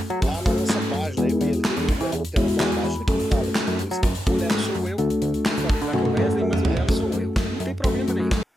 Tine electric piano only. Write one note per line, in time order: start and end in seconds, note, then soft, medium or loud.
0.10 0.19 F#3 loud
0.22 0.31 F#2 loud
0.46 0.55 F#2 loud
0.70 0.79 G#2 loud
0.93 1.02 F#2 medium
1.17 1.26 E2 loud
1.41 1.50 E2 loud
1.77 1.86 E2 loud
2.01 2.10 E3 loud
2.12 2.21 E2 loud
2.36 2.45 E2 loud
2.60 2.69 E2 loud
2.84 2.93 E2 loud
3.08 3.17 F#2 loud
3.32 3.41 F#2 loud
3.67 3.76 F#2 loud
3.91 4.00 F#3 loud
4.03 4.12 F#2 loud
4.27 4.36 F#2 loud
4.51 4.60 G#2 loud
4.74 4.83 F#2 medium
4.98 5.07 D2 loud
5.22 5.31 D2 loud
5.58 5.67 D2 loud
5.82 5.91 D3 loud
5.93 6.03 F#2 loud
6.17 6.26 F#2 medium
6.41 6.50 F#2 loud
6.65 6.74 E2 loud
6.89 6.98 F#2 loud
7.13 7.22 F#2 medium
7.36 7.45 F#2 loud
7.60 7.69 F#2 loud
7.84 7.93 F#2 loud
8.08 8.17 F#2 loud
8.20 8.29 F#2 loud